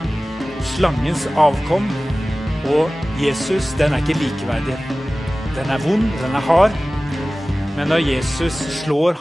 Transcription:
<<
  \new Staff \with { instrumentName = "Distorted electric guitar" } { \clef bass \time 4/4 \key a \minor \tempo 4 = 162 a,4 c4 d4 g,4 | d8 c4 a,4 dis4 e8 | a,4 c4 d4 g,4 | d8 c4 a,4 dis4 e8 |
a,4 c4 d4 g,4 | g,4 g8 a,8 c4 dis4 | }
  \new DrumStaff \with { instrumentName = "Drums" } \drummode { \time 4/4 <hho bd>8 hho8 <hho sn>8 <hho bd>8 <hho bd>8 <hho bd>8 <hho sn>8 hho8 | <hho bd>8 hho8 <hho sn>8 <hho bd>8 <hho bd>8 <hho bd>8 <hho sn>8 hho8 | <hho bd>8 hho8 <hho sn>8 <hho bd>8 <hho bd>8 <hho bd>8 <hho sn>8 hho8 | <hho bd>8 hho8 <hho sn>8 <hho bd>8 <hho bd>8 <hho bd>8 <hho sn>8 hho8 |
<hho bd>8 hho8 <hho sn>8 <hho bd>8 <hho bd>8 <hho bd>8 <hho sn>8 hho8 | <hho bd>8 hho8 <hho sn>8 <hho bd>8 <hho bd>8 <hho bd>8 <hho sn>8 hho8 | }
>>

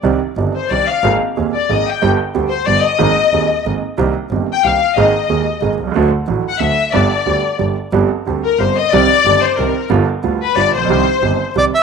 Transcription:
<<
  \new Staff \with { instrumentName = "Bandoneon" } { \time 3/4 \key c \minor \tempo 4 = 183 r2. | r2. | r2. | r2. |
r2. | r2. | r2. | r2. |
r2. | r2. | r2. | r2 d''8 e''8 | }
  \new Staff \with { instrumentName = "Violin section" } { \time 3/4 \key c \minor r4. c''8 d''8 f''8 | r4. d''8 ees''8 g''8 | r4. c''8 d''8 ees''8~ | ees''2 r4 |
r4 \tuplet 3/2 { r4 g''8 } f''4 | ees''2 r4 | r4 \tuplet 3/2 { r4 fis''8 } e''4 | d''2 r4 |
r4. bes'8 c''8 ees''8 | d''4. c''8 bes'8. r16 | r4. b'8 d''8 c''8~ | c''2 r4 | }
  \new Staff \with { instrumentName = "Grand piano" } { \clef bass \time 3/4 \key c \minor <c, c ees c' d' g'>8 r8 <g,, g, ees c' d' g'>8 r8 <c, c ees c' d' g'>8 r8 | <aes,, aes, ees bes c' aes'>8 r8 <ees,, ees, ees bes c' aes'>8 r8 <aes,, aes, ees bes c' aes'>8 r8 | <g,, g, d g b g'>8 r8 <d, d g b g'>8 r8 <g,, g, d g b g'>8 r8 | <aes,, aes, ees bes c' aes'>8 r8 <ees,, ees, ees bes c' aes'>8 r8 <aes,, aes, ees bes c' aes'>8 r8 |
<c, c ees bes c' g'>8 r8 <g,, g, ees bes c' g'>8 r8 <c, c ees bes c' g'>8 r8 | <aes,, aes, ees aes bes aes'>8 r8 <ees,, ees, ees aes bes aes'>8 r8 <aes,, aes, ees aes bes aes'>8 r32 b,,32 c,32 des,32 | <d, d fis a fis'>8 r8 <a,, a, d fis a fis'>8 r8 <d, d fis a fis'>8 r8 | <g,, g, d g b g'>8 r8 <d, d g b g'>8 r8 <g,, g, d g b g'>8 r8 |
<g,, g, d g c' g'>8 r8 <d, d g c' g'>8 r8 <g,, g, d g c' g'>8 r8 | <c, c ees g c' g'>8 r8 <g,, g, ees g c' g'>8 r8 <c, c ees g c' g'>8 r8 | <g,, g, d g b f'>8 r8 <d, d g b f'>8 r8 <g,, g, d g b f'>8 r32 a,,32 bes,,32 b,,32 | <c, c ees g c' g'>8 r8 <g,, g, ees g c' g'>8 r8 <c, c ees g c' g'>8 r8 | }
  \new Staff \with { instrumentName = "Double bass" } { \clef bass \time 3/4 \key c \minor c,8 r8 g,,8 r8 c,8 r8 | aes,,8 r8 ees,8 r8 aes,,8 r8 | g,,8 r8 d,8 r8 g,,8 r8 | aes,,8 r8 ees,8 r8 aes,,8 r8 |
c,8 r8 g,,8 r8 c,8 r8 | aes,,8 r8 ees,8 r8 aes,,8 c,8 | d,8 r8 a,,8 r8 d,8 r8 | g,,8 r8 d,8 r8 g,,8 r8 |
g,,8 r8 d,8 r8 g,,8 r8 | c,8 r8 g,,8 r8 c,8 r8 | g,,8 r8 d,8 r8 g,,8 bes,,8 | c,8 r8 g,,8 r8 c,8 r8 | }
>>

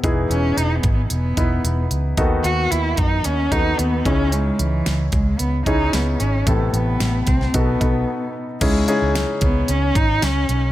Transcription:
<<
  \new Staff \with { instrumentName = "Grand piano" } { \time 4/4 \key cis \minor \tempo 4 = 112 <b dis' e' gis'>4. r4 <b dis' e' b'>4 r8 | <b dis' fis' a'>4. r4 <b dis' fis' a'>4 <cis' dis' e' gis'>8~ | <cis' dis' e' gis'>4 r4. <cis' dis' e' gis'>4 r8 | <c b e' a'>4. r8 <b dis' fis' a'>8 <b dis' fis' a'>4 r8 |
<cis' dis' e' gis'>8 <cis' dis' e' gis'>4. r2 | }
  \new Staff \with { instrumentName = "Grand piano" } { \clef bass \time 4/4 \key cis \minor e4. r2 r8 | dis4. r2 cis8~ | cis4 r2. | a,4. r8 b,4. r8 |
cis4. r2 r8 | }
  \new Staff \with { instrumentName = "Cello" } { \time 4/4 \key cis \minor r8 cis'8 \tuplet 3/2 { dis'8 b8 b8 } b4. r8 | r8 fis'8 e'8 dis'8 cis'8 dis'8 b8 cis'8 | gis8 e4 gis8 b8 dis'8 b8 cis'8 | a8 b4 c'8 b4. r8 |
gis4 r8 b8 cis'8 dis'8 cis'8. r16 | }
  \new Staff \with { instrumentName = "Fingered electric bass" } { \clef bass \time 4/4 \key cis \minor e,,8 e,,8 e,,8 gis,,8 e,,8 e,,8 e,,8 cis,8 | dis,8 dis,8 dis,8 fis,8 dis,8 dis,8 dis,8 cis,8~ | cis,8 cis,8 cis,8 cis,8 cis,8 cis,8 cis,8 gis,,8 | a,,8 a,,8 a,,8 c,8 b,,8 b,,8 r4 |
cis,8 r16 cis,8 r16 cis,8 cis,8 gis,,8 cis,8 b,,8 | }
  \new DrumStaff \with { instrumentName = "Drums" } \drummode { \time 4/4 <hh bd>8 hh8 hh8 <hh bd>8 hh8 <hh bd>8 hh8 hh8 | <hh bd>8 hh8 hh8 <hh bd>8 hh8 <hh bd>8 hh8 <hh bd>8 | hh8 hh8 <hh sn>8 <hh bd>8 hh8 <hh bd>8 <hh sn>8 hh8 | <hh bd>8 hh8 <hh sn>8 <hh bd>16 sn16 <hh bd>8 <hh bd>8 r4 |
<cymc hh bd>8 hh8 <hh sn>8 <hh bd>8 hh8 <hh bd>8 <hh sn>8 hh8 | }
>>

